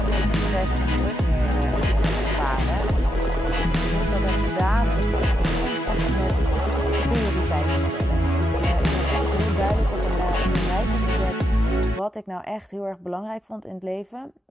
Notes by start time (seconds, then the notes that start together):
Already playing: G#3 B3 D#4, impact
0.03 G#1
0.12 D#4 G#4 B4, closed hi-hat
0.24 G#1
0.34 snare, closed hi-hat
0.67 B1, closed hi-hat
0.77 closed hi-hat
0.88 D#4 G#4 B4
0.98 open hi-hat
1.09 closed hi-hat
1.19 kick, closed hi-hat
1.30 B1
1.52 closed hi-hat
1.62 closed hi-hat
1.73 G#1
1.83 D#4 G#4 B4, kick, closed hi-hat
2.04 snare, closed hi-hat
2.25 D#4 G#4 B4
2.37 closed hi-hat
2.47 closed hi-hat
2.58 B1, snare
2.68 open hi-hat
2.79 G#1, closed hi-hat
2.89 E1 E3 E4 G#4 B4, kick, closed hi-hat
3.11 E1
3.22 closed hi-hat
3.32 closed hi-hat
3.43 E1
3.53 E4 G#4 B4, closed hi-hat
3.64 E1
3.74 snare, closed hi-hat
4.07 G#1, closed hi-hat
4.17 closed hi-hat
4.28 E4 G#4 B4
4.38 open hi-hat
4.50 closed hi-hat
4.60 kick, closed hi-hat
4.71 G#1
4.92 closed hi-hat
5.02 closed hi-hat
5.13 B1
5.23 E4 G#4 B4, kick, closed hi-hat
5.35 E1
5.45 E1, snare, closed hi-hat
5.66 E4 G#4 B4
5.77 closed hi-hat
5.87 E1, closed hi-hat
5.98 snare
6.08 B1, open hi-hat
6.20 closed hi-hat
6.30 C#2 C#3 C#4, kick, closed hi-hat
6.51 C#2
6.62 closed hi-hat
6.72 closed hi-hat
6.84 C#2
6.93 E4 G#4 C#5, closed hi-hat
7.05 C#2
7.15 snare, closed hi-hat
7.47 E2, closed hi-hat
7.57 closed hi-hat
7.68 E4 G#4 C#5
7.79 open hi-hat
7.90 closed hi-hat
8.00 kick, closed hi-hat
8.11 E2
8.33 closed hi-hat
8.43 closed hi-hat
8.54 C#2
8.64 E4 G#4 C#5, kick, closed hi-hat
8.85 snare, closed hi-hat
9.06 E4 G#4 C#5
9.18 closed hi-hat
9.28 closed hi-hat
9.39 E2, snare
9.49 open hi-hat
9.60 C#2, closed hi-hat
9.70 F#1 A3 C#4 F#4, kick, closed hi-hat
9.91 F#1
10.03 closed hi-hat
10.13 closed hi-hat
10.24 F#1
10.34 F#4 A4 C#5, closed hi-hat
10.45 F#1
10.55 snare, closed hi-hat
10.88 A1, closed hi-hat
10.98 closed hi-hat
11.09 F#4 A4 C#5
11.19 open hi-hat
11.30 closed hi-hat
11.40 kick, closed hi-hat
11.52 A1
11.73 closed hi-hat
11.83 closed hi-hat